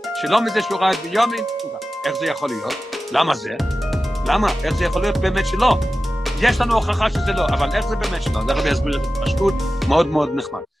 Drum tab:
HH |x--x--x--x--x--x--x-----x--x--x-x-x-x--x--x-----|x--x--x--x--x--x--o-----x--x--x-x-x-------------|x--x--x--x--x--x--x-----x--x--x-x-x-x--x--x-----|x--x--x--x--x--x--x-----x--x--x-x-x-x--x--x-----|
CP |------------------------x-----------------------|------------------------x-----x-----------------|------------------------x-----------------------|------------------------x-----x-----------------|
SD |------------------------o-----------------------|------------------------o-----o-----------------|------------------------o-----------------------|------------------------o-----o-----------------|
BD |------------------------------------------------|------------------------------------------------|o--------o--------------------o-----------o-----|---------o--------------------o-----------------|

HH |x--x--x--x--x--x--x-----x--x--x-x-x-x--x--x-----|x--x--x--x--x--x--o-----------------------------|
CP |------------------------x-----------------------|------------------------------------------------|
SD |------------------------o-----------------------|------------------------o-----------------------|
BD |o--------o--------------------o-----------o-----|---------o--------------o-----------------------|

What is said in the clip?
שלא מזה שהוא ראה את ביומין, איך זה יכול להיות? למה זה? למה? איך זה יכול להיות באמת שלא? יש לנו הוכחה שזה לא, אבל איך זה באמת שלא? הרב יסביר את זה בפשטות, מאוד מאוד נחמד.